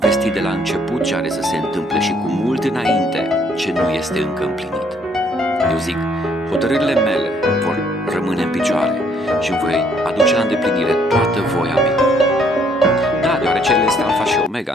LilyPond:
\new Staff \with { instrumentName = "Upright piano" } { \time 4/4 \key cis \minor \tempo 4 = 66 << { cis''4. a''8 gis''4 fis''8 e''8 | ees''4. ges''16 eis''16 e''4~ e''16 dis''16 cis''8 | b'4~ b'16 dis''16 e''8 dis''16 fis''16 e''16 dis''16 cis''8 b'16 gis'16 | bes'8. des''16 bis'16 des''16 dis''8 cis''16 dis''16 e''16 fis''16 gis''16 b''16 a''16 gis''16 | } \\ { \tuplet 3/2 { cis,8 e8 gis'8 cis'8 e'8 gis'8 gis,8 e8 gis'8 cis'8 e'8 gis'8 } | \tuplet 3/2 { ees,8 ges8 ges'8 c''8 ges'8 c'8 e,8 e8 gis'8 cis'8 e'8 gis'8 } | \tuplet 3/2 { gis,,8 dis8 gis'8 b8 dis'8 gis'8 dis,8 dis8 gis'8 b8 dis'8 gis'8 } | \tuplet 3/2 { bes,,8 des8 g'8 des'8 g'8 des'8 b,,8 dis8 gis'8 b'8 dis'8 gis'8 } | } >> }